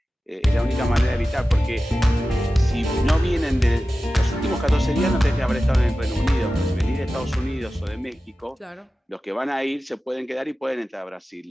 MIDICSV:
0, 0, Header, 1, 8, 480
1, 0, Start_track
1, 0, Tempo, 530973
1, 400, Time_signature, 4, 2, 24, 8
1, 9316, End_track
2, 0, Start_track
2, 0, Title_t, "Vibraphone"
2, 0, Program_c, 0, 11
2, 398, Note_on_c, 0, 74, 102
2, 1354, Note_on_c, 0, 72, 93
2, 1387, Note_off_c, 0, 74, 0
2, 1803, Note_off_c, 0, 72, 0
2, 1833, Note_on_c, 0, 70, 85
2, 2282, Note_off_c, 0, 70, 0
2, 2314, Note_on_c, 0, 67, 76
2, 3961, Note_off_c, 0, 67, 0
2, 4237, Note_on_c, 0, 74, 105
2, 5201, Note_on_c, 0, 72, 99
2, 5227, Note_off_c, 0, 74, 0
2, 5681, Note_on_c, 0, 70, 89
2, 5695, Note_off_c, 0, 72, 0
2, 6162, Note_on_c, 0, 69, 82
2, 6174, Note_off_c, 0, 70, 0
2, 7805, Note_off_c, 0, 69, 0
2, 9316, End_track
3, 0, Start_track
3, 0, Title_t, "Clean electric guitar"
3, 0, Program_c, 1, 27
3, 396, Note_on_c, 1, 58, 99
3, 400, Note_on_c, 1, 62, 88
3, 406, Note_on_c, 1, 69, 89
3, 767, Note_off_c, 1, 58, 0
3, 767, Note_off_c, 1, 62, 0
3, 767, Note_off_c, 1, 69, 0
3, 1357, Note_on_c, 1, 58, 85
3, 1362, Note_on_c, 1, 62, 67
3, 1367, Note_on_c, 1, 69, 75
3, 1487, Note_off_c, 1, 58, 0
3, 1487, Note_off_c, 1, 62, 0
3, 1488, Note_off_c, 1, 69, 0
3, 1724, Note_on_c, 1, 69, 89
3, 1728, Note_on_c, 1, 62, 74
3, 1732, Note_on_c, 1, 58, 73
3, 2023, Note_off_c, 1, 58, 0
3, 2023, Note_off_c, 1, 62, 0
3, 2023, Note_off_c, 1, 69, 0
3, 2076, Note_on_c, 1, 67, 91
3, 2079, Note_on_c, 1, 65, 69
3, 2082, Note_on_c, 1, 58, 76
3, 2849, Note_off_c, 1, 58, 0
3, 2850, Note_off_c, 1, 65, 0
3, 2850, Note_off_c, 1, 67, 0
3, 3276, Note_on_c, 1, 58, 81
3, 3280, Note_on_c, 1, 65, 74
3, 3285, Note_on_c, 1, 70, 81
3, 3407, Note_off_c, 1, 58, 0
3, 3407, Note_off_c, 1, 65, 0
3, 3407, Note_off_c, 1, 70, 0
3, 3645, Note_on_c, 1, 70, 80
3, 3649, Note_on_c, 1, 65, 76
3, 3653, Note_on_c, 1, 58, 76
3, 3943, Note_off_c, 1, 58, 0
3, 3943, Note_off_c, 1, 65, 0
3, 3944, Note_off_c, 1, 70, 0
3, 4237, Note_on_c, 1, 60, 114
3, 4242, Note_on_c, 1, 64, 93
3, 4245, Note_on_c, 1, 70, 112
3, 4607, Note_off_c, 1, 60, 0
3, 4607, Note_off_c, 1, 64, 0
3, 4607, Note_off_c, 1, 70, 0
3, 5195, Note_on_c, 1, 60, 83
3, 5201, Note_on_c, 1, 64, 69
3, 5205, Note_on_c, 1, 69, 81
3, 5326, Note_off_c, 1, 60, 0
3, 5326, Note_off_c, 1, 69, 0
3, 5327, Note_off_c, 1, 64, 0
3, 5563, Note_on_c, 1, 70, 92
3, 5567, Note_on_c, 1, 64, 74
3, 5571, Note_on_c, 1, 60, 78
3, 5862, Note_off_c, 1, 60, 0
3, 5862, Note_off_c, 1, 64, 0
3, 5863, Note_off_c, 1, 70, 0
3, 6155, Note_on_c, 1, 62, 97
3, 6161, Note_on_c, 1, 65, 100
3, 6164, Note_on_c, 1, 69, 100
3, 6526, Note_off_c, 1, 62, 0
3, 6527, Note_off_c, 1, 65, 0
3, 6527, Note_off_c, 1, 69, 0
3, 7115, Note_on_c, 1, 62, 90
3, 7121, Note_on_c, 1, 65, 74
3, 7126, Note_on_c, 1, 69, 92
3, 7246, Note_off_c, 1, 62, 0
3, 7247, Note_off_c, 1, 65, 0
3, 7247, Note_off_c, 1, 69, 0
3, 7483, Note_on_c, 1, 69, 97
3, 7486, Note_on_c, 1, 65, 76
3, 7489, Note_on_c, 1, 62, 72
3, 7782, Note_off_c, 1, 62, 0
3, 7782, Note_off_c, 1, 65, 0
3, 7782, Note_off_c, 1, 69, 0
3, 9316, End_track
4, 0, Start_track
4, 0, Title_t, "Analog polysynth"
4, 0, Program_c, 2, 90
4, 634, Note_on_c, 2, 58, 89
4, 637, Note_on_c, 2, 60, 84
4, 638, Note_on_c, 2, 62, 85
4, 641, Note_on_c, 2, 65, 86
4, 644, Note_on_c, 2, 69, 99
4, 781, Note_off_c, 2, 58, 0
4, 782, Note_off_c, 2, 60, 0
4, 783, Note_off_c, 2, 62, 0
4, 784, Note_off_c, 2, 65, 0
4, 786, Note_off_c, 2, 69, 0
4, 1962, Note_on_c, 2, 55, 80
4, 1965, Note_on_c, 2, 58, 74
4, 1967, Note_on_c, 2, 62, 74
4, 1969, Note_on_c, 2, 65, 75
4, 1971, Note_on_c, 2, 69, 85
4, 2184, Note_off_c, 2, 55, 0
4, 2185, Note_off_c, 2, 58, 0
4, 2186, Note_off_c, 2, 62, 0
4, 2187, Note_off_c, 2, 65, 0
4, 2188, Note_off_c, 2, 69, 0
4, 2555, Note_on_c, 2, 55, 92
4, 2558, Note_on_c, 2, 58, 82
4, 2559, Note_on_c, 2, 62, 84
4, 2562, Note_on_c, 2, 65, 84
4, 2565, Note_on_c, 2, 69, 104
4, 2701, Note_off_c, 2, 55, 0
4, 2703, Note_off_c, 2, 58, 0
4, 2703, Note_off_c, 2, 62, 0
4, 2705, Note_off_c, 2, 65, 0
4, 2706, Note_off_c, 2, 69, 0
4, 3882, Note_on_c, 2, 55, 81
4, 3884, Note_on_c, 2, 58, 76
4, 3887, Note_on_c, 2, 62, 73
4, 3889, Note_on_c, 2, 65, 76
4, 3890, Note_on_c, 2, 69, 88
4, 4104, Note_off_c, 2, 55, 0
4, 4105, Note_off_c, 2, 58, 0
4, 4106, Note_off_c, 2, 62, 0
4, 4107, Note_off_c, 2, 65, 0
4, 4108, Note_off_c, 2, 69, 0
4, 4473, Note_on_c, 2, 55, 94
4, 4476, Note_on_c, 2, 60, 86
4, 4478, Note_on_c, 2, 62, 88
4, 4481, Note_on_c, 2, 64, 85
4, 4483, Note_on_c, 2, 70, 104
4, 4620, Note_off_c, 2, 55, 0
4, 4622, Note_off_c, 2, 60, 0
4, 4623, Note_off_c, 2, 62, 0
4, 4624, Note_off_c, 2, 64, 0
4, 4625, Note_off_c, 2, 70, 0
4, 5803, Note_on_c, 2, 55, 80
4, 5805, Note_on_c, 2, 60, 75
4, 5807, Note_on_c, 2, 62, 76
4, 5809, Note_on_c, 2, 64, 78
4, 5811, Note_on_c, 2, 70, 91
4, 6024, Note_off_c, 2, 55, 0
4, 6025, Note_off_c, 2, 60, 0
4, 6026, Note_off_c, 2, 62, 0
4, 6027, Note_off_c, 2, 64, 0
4, 6028, Note_off_c, 2, 70, 0
4, 6394, Note_on_c, 2, 55, 98
4, 6396, Note_on_c, 2, 60, 86
4, 6399, Note_on_c, 2, 62, 86
4, 6401, Note_on_c, 2, 65, 87
4, 6404, Note_on_c, 2, 69, 105
4, 6541, Note_off_c, 2, 55, 0
4, 6542, Note_off_c, 2, 60, 0
4, 6543, Note_off_c, 2, 62, 0
4, 6544, Note_off_c, 2, 65, 0
4, 6546, Note_off_c, 2, 69, 0
4, 7721, Note_on_c, 2, 55, 82
4, 7724, Note_on_c, 2, 60, 80
4, 7726, Note_on_c, 2, 62, 76
4, 7729, Note_on_c, 2, 65, 76
4, 7731, Note_on_c, 2, 69, 91
4, 7943, Note_off_c, 2, 55, 0
4, 7945, Note_off_c, 2, 60, 0
4, 7946, Note_off_c, 2, 62, 0
4, 7947, Note_off_c, 2, 65, 0
4, 7948, Note_off_c, 2, 69, 0
4, 9316, End_track
5, 0, Start_track
5, 0, Title_t, "Fingered electric bass"
5, 0, Program_c, 3, 33
5, 527, Note_on_c, 3, 34, 87
5, 597, Note_off_c, 3, 34, 0
5, 767, Note_on_c, 3, 29, 75
5, 912, Note_off_c, 3, 29, 0
5, 1008, Note_on_c, 3, 29, 78
5, 1078, Note_off_c, 3, 29, 0
5, 1246, Note_on_c, 3, 34, 74
5, 1317, Note_off_c, 3, 34, 0
5, 1727, Note_on_c, 3, 46, 88
5, 2012, Note_off_c, 3, 46, 0
5, 2079, Note_on_c, 3, 31, 85
5, 2371, Note_off_c, 3, 31, 0
5, 2444, Note_on_c, 3, 31, 88
5, 2516, Note_off_c, 3, 31, 0
5, 2686, Note_on_c, 3, 29, 74
5, 2832, Note_off_c, 3, 29, 0
5, 2926, Note_on_c, 3, 29, 78
5, 2997, Note_off_c, 3, 29, 0
5, 3165, Note_on_c, 3, 31, 76
5, 3237, Note_off_c, 3, 31, 0
5, 4366, Note_on_c, 3, 36, 91
5, 4437, Note_off_c, 3, 36, 0
5, 4607, Note_on_c, 3, 34, 78
5, 4752, Note_off_c, 3, 34, 0
5, 4846, Note_on_c, 3, 34, 82
5, 4917, Note_off_c, 3, 34, 0
5, 5086, Note_on_c, 3, 36, 77
5, 5157, Note_off_c, 3, 36, 0
5, 5567, Note_on_c, 3, 31, 93
5, 5853, Note_off_c, 3, 31, 0
5, 5918, Note_on_c, 3, 41, 94
5, 6211, Note_off_c, 3, 41, 0
5, 6285, Note_on_c, 3, 41, 95
5, 6356, Note_off_c, 3, 41, 0
5, 6526, Note_on_c, 3, 38, 77
5, 6672, Note_off_c, 3, 38, 0
5, 6767, Note_on_c, 3, 38, 84
5, 6838, Note_off_c, 3, 38, 0
5, 7006, Note_on_c, 3, 41, 79
5, 7077, Note_off_c, 3, 41, 0
5, 7359, Note_on_c, 3, 41, 94
5, 7773, Note_off_c, 3, 41, 0
5, 7839, Note_on_c, 3, 41, 90
5, 7919, Note_off_c, 3, 41, 0
5, 7967, Note_on_c, 3, 29, 84
5, 8038, Note_off_c, 3, 29, 0
5, 9316, End_track
6, 0, Start_track
6, 0, Title_t, "Muted clean electric guitar strokes"
6, 1117, Note_on_c, 9, 29, 31
6, 1207, Note_off_c, 9, 29, 0
6, 1245, Note_on_c, 9, 29, 75
6, 1336, Note_off_c, 9, 29, 0
6, 1597, Note_on_c, 9, 29, 29
6, 1687, Note_off_c, 9, 29, 0
6, 3036, Note_on_c, 9, 29, 30
6, 3127, Note_off_c, 9, 29, 0
6, 3163, Note_on_c, 9, 29, 82
6, 3253, Note_off_c, 9, 29, 0
6, 3517, Note_on_c, 9, 29, 32
6, 3607, Note_off_c, 9, 29, 0
6, 4957, Note_on_c, 9, 29, 31
6, 5048, Note_off_c, 9, 29, 0
6, 5085, Note_on_c, 9, 29, 87
6, 5176, Note_off_c, 9, 29, 0
6, 5437, Note_on_c, 9, 29, 33
6, 5528, Note_off_c, 9, 29, 0
6, 6879, Note_on_c, 9, 29, 30
6, 6969, Note_off_c, 9, 29, 0
6, 7006, Note_on_c, 9, 29, 86
6, 7096, Note_off_c, 9, 29, 0
6, 7356, Note_on_c, 9, 29, 33
6, 7447, Note_off_c, 9, 29, 0
6, 9316, End_track
7, 0, Start_track
7, 0, Title_t, "Muted fingered electric bass strokes"
7, 401, Note_on_c, 9, 29, 37
7, 491, Note_off_c, 9, 29, 0
7, 1120, Note_on_c, 9, 29, 37
7, 1211, Note_off_c, 9, 29, 0
7, 3039, Note_on_c, 9, 29, 40
7, 3129, Note_off_c, 9, 29, 0
7, 4235, Note_on_c, 9, 29, 40
7, 4325, Note_off_c, 9, 29, 0
7, 6879, Note_on_c, 9, 29, 42
7, 6969, Note_off_c, 9, 29, 0
7, 9316, End_track
8, 0, Start_track
8, 0, Title_t, "Drums"
8, 401, Note_on_c, 9, 36, 111
8, 402, Note_on_c, 9, 42, 70
8, 491, Note_off_c, 9, 36, 0
8, 492, Note_off_c, 9, 42, 0
8, 533, Note_on_c, 9, 42, 49
8, 624, Note_off_c, 9, 42, 0
8, 638, Note_on_c, 9, 46, 93
8, 729, Note_off_c, 9, 46, 0
8, 765, Note_on_c, 9, 42, 57
8, 856, Note_off_c, 9, 42, 0
8, 879, Note_on_c, 9, 39, 102
8, 881, Note_on_c, 9, 42, 71
8, 887, Note_on_c, 9, 36, 106
8, 969, Note_off_c, 9, 39, 0
8, 972, Note_off_c, 9, 42, 0
8, 977, Note_off_c, 9, 36, 0
8, 1124, Note_on_c, 9, 46, 95
8, 1214, Note_off_c, 9, 46, 0
8, 1243, Note_on_c, 9, 42, 61
8, 1334, Note_off_c, 9, 42, 0
8, 1362, Note_on_c, 9, 42, 74
8, 1368, Note_on_c, 9, 36, 111
8, 1452, Note_off_c, 9, 42, 0
8, 1458, Note_off_c, 9, 36, 0
8, 1487, Note_on_c, 9, 42, 47
8, 1577, Note_off_c, 9, 42, 0
8, 1600, Note_on_c, 9, 46, 104
8, 1691, Note_off_c, 9, 46, 0
8, 1726, Note_on_c, 9, 42, 61
8, 1816, Note_off_c, 9, 42, 0
8, 1836, Note_on_c, 9, 42, 66
8, 1837, Note_on_c, 9, 39, 109
8, 1839, Note_on_c, 9, 36, 111
8, 1927, Note_off_c, 9, 42, 0
8, 1928, Note_off_c, 9, 39, 0
8, 1929, Note_off_c, 9, 36, 0
8, 1961, Note_on_c, 9, 42, 52
8, 2051, Note_off_c, 9, 42, 0
8, 2089, Note_on_c, 9, 46, 97
8, 2179, Note_off_c, 9, 46, 0
8, 2206, Note_on_c, 9, 42, 69
8, 2296, Note_off_c, 9, 42, 0
8, 2314, Note_on_c, 9, 36, 120
8, 2317, Note_on_c, 9, 42, 79
8, 2405, Note_off_c, 9, 36, 0
8, 2408, Note_off_c, 9, 42, 0
8, 2445, Note_on_c, 9, 42, 43
8, 2536, Note_off_c, 9, 42, 0
8, 2561, Note_on_c, 9, 46, 108
8, 2651, Note_off_c, 9, 46, 0
8, 2684, Note_on_c, 9, 42, 61
8, 2774, Note_off_c, 9, 42, 0
8, 2798, Note_on_c, 9, 39, 117
8, 2798, Note_on_c, 9, 42, 71
8, 2803, Note_on_c, 9, 36, 119
8, 2889, Note_off_c, 9, 39, 0
8, 2889, Note_off_c, 9, 42, 0
8, 2893, Note_off_c, 9, 36, 0
8, 3040, Note_on_c, 9, 46, 105
8, 3130, Note_off_c, 9, 46, 0
8, 3167, Note_on_c, 9, 42, 59
8, 3257, Note_off_c, 9, 42, 0
8, 3275, Note_on_c, 9, 36, 126
8, 3283, Note_on_c, 9, 42, 78
8, 3365, Note_off_c, 9, 36, 0
8, 3373, Note_off_c, 9, 42, 0
8, 3404, Note_on_c, 9, 42, 50
8, 3495, Note_off_c, 9, 42, 0
8, 3513, Note_on_c, 9, 46, 105
8, 3603, Note_off_c, 9, 46, 0
8, 3645, Note_on_c, 9, 42, 59
8, 3736, Note_off_c, 9, 42, 0
8, 3759, Note_on_c, 9, 39, 118
8, 3761, Note_on_c, 9, 42, 68
8, 3765, Note_on_c, 9, 36, 108
8, 3849, Note_off_c, 9, 39, 0
8, 3851, Note_off_c, 9, 42, 0
8, 3855, Note_off_c, 9, 36, 0
8, 3886, Note_on_c, 9, 42, 46
8, 3977, Note_off_c, 9, 42, 0
8, 3999, Note_on_c, 9, 46, 99
8, 4089, Note_off_c, 9, 46, 0
8, 4125, Note_on_c, 9, 42, 56
8, 4215, Note_off_c, 9, 42, 0
8, 4235, Note_on_c, 9, 36, 115
8, 4235, Note_on_c, 9, 63, 83
8, 4245, Note_on_c, 9, 42, 71
8, 4325, Note_off_c, 9, 36, 0
8, 4326, Note_off_c, 9, 63, 0
8, 4336, Note_off_c, 9, 42, 0
8, 4365, Note_on_c, 9, 42, 52
8, 4456, Note_off_c, 9, 42, 0
8, 4481, Note_on_c, 9, 46, 113
8, 4571, Note_off_c, 9, 46, 0
8, 4604, Note_on_c, 9, 42, 59
8, 4607, Note_on_c, 9, 63, 65
8, 4694, Note_off_c, 9, 42, 0
8, 4698, Note_off_c, 9, 63, 0
8, 4717, Note_on_c, 9, 36, 105
8, 4717, Note_on_c, 9, 39, 117
8, 4718, Note_on_c, 9, 42, 73
8, 4808, Note_off_c, 9, 36, 0
8, 4808, Note_off_c, 9, 39, 0
8, 4809, Note_off_c, 9, 42, 0
8, 4959, Note_on_c, 9, 46, 98
8, 4961, Note_on_c, 9, 63, 96
8, 5049, Note_off_c, 9, 46, 0
8, 5051, Note_off_c, 9, 63, 0
8, 5089, Note_on_c, 9, 42, 59
8, 5179, Note_off_c, 9, 42, 0
8, 5195, Note_on_c, 9, 36, 107
8, 5200, Note_on_c, 9, 42, 71
8, 5286, Note_off_c, 9, 36, 0
8, 5291, Note_off_c, 9, 42, 0
8, 5321, Note_on_c, 9, 63, 63
8, 5323, Note_on_c, 9, 42, 46
8, 5411, Note_off_c, 9, 63, 0
8, 5413, Note_off_c, 9, 42, 0
8, 5445, Note_on_c, 9, 46, 110
8, 5535, Note_off_c, 9, 46, 0
8, 5571, Note_on_c, 9, 42, 59
8, 5661, Note_off_c, 9, 42, 0
8, 5680, Note_on_c, 9, 36, 103
8, 5681, Note_on_c, 9, 39, 109
8, 5681, Note_on_c, 9, 42, 71
8, 5771, Note_off_c, 9, 36, 0
8, 5771, Note_off_c, 9, 39, 0
8, 5772, Note_off_c, 9, 42, 0
8, 5800, Note_on_c, 9, 63, 95
8, 5808, Note_on_c, 9, 42, 46
8, 5890, Note_off_c, 9, 63, 0
8, 5898, Note_off_c, 9, 42, 0
8, 5912, Note_on_c, 9, 64, 85
8, 5925, Note_on_c, 9, 46, 119
8, 6003, Note_off_c, 9, 64, 0
8, 6016, Note_off_c, 9, 46, 0
8, 6047, Note_on_c, 9, 42, 63
8, 6138, Note_off_c, 9, 42, 0
8, 6150, Note_on_c, 9, 36, 125
8, 6155, Note_on_c, 9, 42, 77
8, 6159, Note_on_c, 9, 63, 80
8, 6240, Note_off_c, 9, 36, 0
8, 6245, Note_off_c, 9, 42, 0
8, 6249, Note_off_c, 9, 63, 0
8, 6282, Note_on_c, 9, 42, 51
8, 6372, Note_off_c, 9, 42, 0
8, 6397, Note_on_c, 9, 46, 118
8, 6402, Note_on_c, 9, 64, 79
8, 6487, Note_off_c, 9, 46, 0
8, 6493, Note_off_c, 9, 64, 0
8, 6526, Note_on_c, 9, 42, 57
8, 6527, Note_on_c, 9, 63, 63
8, 6616, Note_off_c, 9, 42, 0
8, 6617, Note_off_c, 9, 63, 0
8, 6632, Note_on_c, 9, 39, 113
8, 6637, Note_on_c, 9, 36, 119
8, 6642, Note_on_c, 9, 42, 76
8, 6723, Note_off_c, 9, 39, 0
8, 6727, Note_off_c, 9, 36, 0
8, 6732, Note_off_c, 9, 42, 0
8, 6878, Note_on_c, 9, 63, 88
8, 6882, Note_on_c, 9, 46, 107
8, 6969, Note_off_c, 9, 63, 0
8, 6973, Note_off_c, 9, 46, 0
8, 7004, Note_on_c, 9, 42, 63
8, 7095, Note_off_c, 9, 42, 0
8, 7114, Note_on_c, 9, 36, 127
8, 7125, Note_on_c, 9, 42, 68
8, 7204, Note_off_c, 9, 36, 0
8, 7215, Note_off_c, 9, 42, 0
8, 7247, Note_on_c, 9, 63, 70
8, 7256, Note_on_c, 9, 42, 53
8, 7338, Note_off_c, 9, 63, 0
8, 7346, Note_off_c, 9, 42, 0
8, 7354, Note_on_c, 9, 46, 116
8, 7445, Note_off_c, 9, 46, 0
8, 7497, Note_on_c, 9, 42, 65
8, 7588, Note_off_c, 9, 42, 0
8, 7592, Note_on_c, 9, 36, 119
8, 7592, Note_on_c, 9, 42, 79
8, 7600, Note_on_c, 9, 39, 122
8, 7682, Note_off_c, 9, 36, 0
8, 7683, Note_off_c, 9, 42, 0
8, 7691, Note_off_c, 9, 39, 0
8, 7721, Note_on_c, 9, 42, 47
8, 7722, Note_on_c, 9, 63, 98
8, 7812, Note_off_c, 9, 42, 0
8, 7813, Note_off_c, 9, 63, 0
8, 7837, Note_on_c, 9, 46, 113
8, 7927, Note_off_c, 9, 46, 0
8, 7967, Note_on_c, 9, 42, 62
8, 8057, Note_off_c, 9, 42, 0
8, 9316, End_track
0, 0, End_of_file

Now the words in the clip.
Eh, es la única manera de evitar, porque si no vienen de los últimos 14 días, no tienen que haber estado en el Reino Unido, pero si venís de Estados Unidos o de México, los que van a ir se pueden quedar y pueden entrar a Brasil.